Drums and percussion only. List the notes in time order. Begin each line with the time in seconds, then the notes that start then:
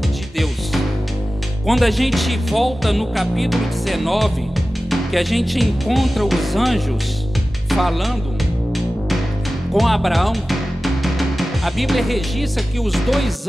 0.03 kick, closed hi-hat
0.23 closed hi-hat
0.38 kick, open hi-hat
0.73 snare, closed hi-hat
1.08 closed hi-hat
1.43 closed hi-hat
1.77 kick, closed hi-hat
1.97 closed hi-hat
2.12 snare, closed hi-hat
2.47 closed hi-hat
2.82 kick, closed hi-hat
3.17 closed hi-hat
3.52 snare, closed hi-hat
3.87 snare, closed hi-hat
4.21 kick, closed hi-hat
4.56 kick, closed hi-hat
4.75 closed hi-hat
4.91 snare, closed hi-hat
5.26 closed hi-hat
5.61 kick, closed hi-hat
5.81 closed hi-hat
5.96 kick, open hi-hat
6.31 snare, closed hi-hat
6.66 closed hi-hat
7.00 closed hi-hat
7.35 kick, closed hi-hat
7.55 closed hi-hat
7.70 snare, closed hi-hat
8.05 closed hi-hat
8.40 kick, closed hi-hat
8.75 closed hi-hat
9.10 snare, closed hi-hat
9.45 snare, closed hi-hat
9.80 kick, closed hi-hat
10.15 kick, closed hi-hat
10.35 closed hi-hat
10.49 snare, closed hi-hat
10.84 snare, closed hi-hat
11.03 snare, closed hi-hat
11.19 snare, closed hi-hat
11.38 snare, closed hi-hat
11.54 kick, open hi-hat
11.89 snare, closed hi-hat
12.24 closed hi-hat
12.58 closed hi-hat
12.93 snare, closed hi-hat
13.13 snare, closed hi-hat